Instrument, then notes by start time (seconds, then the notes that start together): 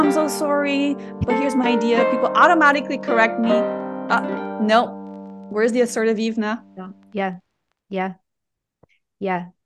nylon-string guitar
0.00 G2 D3 G4
0.05 A#3
1.30 C4 A4
1.63 D4 A#4
1.93 G2 D#3 C4
1.97 D#4 C5
3.08 F4 D5
3.43 G2 D#3
3.48 C4 G4 D#5
4.09 G2
4.24 D4
4.28 G4 A#4
4.37 G5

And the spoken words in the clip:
I'm so sorry, but here's my idea. People automatically correct me. Uh, no, where's the assertive Ivna? Yeah. Yeah. Yeah.